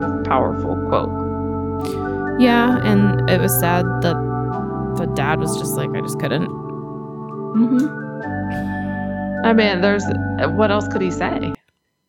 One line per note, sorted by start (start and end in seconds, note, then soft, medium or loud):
0.04 1.78 F#1 medium
0.04 1.78 F#2 medium
0.04 1.78 A3 medium
0.04 1.78 D4 medium
0.04 0.90 A4 loud
0.93 2.01 A4 loud
1.82 2.69 G1 medium
1.82 2.69 G2 medium
1.82 2.69 B3 medium
1.82 2.69 D4 medium
1.82 2.69 G4 medium
2.05 2.24 B4 loud
2.28 2.47 D5 loud
2.50 2.69 C5 loud
2.73 4.50 B1 medium
2.73 4.50 B2 medium
2.73 4.50 B3 medium
2.73 4.50 D4 medium
2.73 4.50 G4 medium
2.73 3.38 B4 loud
3.40 3.59 C5 loud
3.62 3.82 A4 loud
3.85 4.05 B4 loud
4.09 4.47 A4 loud
4.55 5.44 C2 medium
4.55 5.44 C3 medium
4.55 5.44 A3 soft
4.55 5.44 C4 soft
4.55 5.44 E4 soft
4.55 5.44 G4 loud
5.48 8.20 D3 medium
5.48 8.20 A3 soft
5.48 8.19 D4 soft
5.48 6.37 G4 loud
6.40 7.28 F#4 medium
7.31 7.50 G4 medium
7.55 7.74 A4 medium
7.77 7.97 B4 medium
8.00 8.19 C5 medium
8.24 10.01 G1 medium
8.24 10.01 G2 medium
8.24 10.01 G3 medium
8.24 10.01 B3 medium
8.24 10.01 D4 soft
8.24 9.34 D5 loud
9.38 9.57 B4 medium
9.60 9.98 C5 loud
10.05 10.93 G1 medium
10.05 10.93 G2 medium
10.05 10.93 A3 soft
10.05 10.93 C#4 soft
10.05 10.93 B4 loud
10.95 11.55 F#1 medium
10.95 11.55 F#2 medium
10.95 11.55 A3 medium
10.95 11.55 D4 medium
10.95 11.55 A4 loud